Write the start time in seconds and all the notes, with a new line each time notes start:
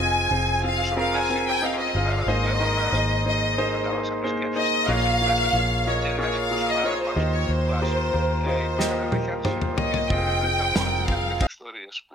Already playing: F1 G#4 G#5
0.00 C4 F4 D#5
0.31 F1 C4 F4 G#4 C5
0.64 C4 F4 G#4 F5
0.96 C4 F4 G#4 A#4 F5
1.16 G#5
1.30 C4 F4 G#4 A#4
1.48 G5 G#5
1.55 G5
1.62 C4 F4 G#4 D#5 F5
1.79 D#5
1.95 G1 C4 F4 G#4 F5
2.11 F5
2.26 G#1 G#2 A#3 D#4 G#4 C5 D#5
2.60 A#3 D#4 G#4 A#4
2.92 G#1 A#3 D#4 G#4 C5
3.25 A#3 D#4 G#4 C5 D#5
3.58 A#3 D#4 G#4 C5
3.91 A#3 D#4 G#4 C5
4.24 A#3 D#4 G#4 C5
4.56 A#3 D#4 G#4 C5 D#5
4.88 A#1 A#2 A#3 F4 G#4 C#5 F5
5.21 A#3 F4 G#4 C#5
5.53 A#1 A#3 F4 G#4 C#5
5.87 A#3 F4 G#4 C#5 D#5
6.18 A#3 F4 G#4 C#5
6.37 F5
6.51 A#3 F4 G#4 A#4
6.69 D#5
6.84 A#3 F4 G#4 C5 C#5
7.02 C5
7.16 D#2 D#3 A#3 F4 G4 D#5
7.34 C#5
7.49 D#2 C5
7.82 A#3 F4 G4 A#4
8.14 D#2 A#3 F4 G4 A#4
8.46 A#3 F4 G4 C5 D#5
8.79 A#3 F4 G4 D#5, snare
9.12 A#3 F4 G4 A#4, high tom
9.45 A#3 F4 G4 C5, mid tom
9.62 mid tom
9.77 A#3 F4 G4 C#5 D#5, floor tom
9.94 floor tom
10.10 F1 C4 F4 G#4 D#5 G5, kick
10.43 C4 F4 G#4 D#5
10.76 F1 C4 F4 G#4 A#4, snare
11.07 C4 F4 G#4 F5, kick
11.40 C4 F4 G#4 D#5 F5, kick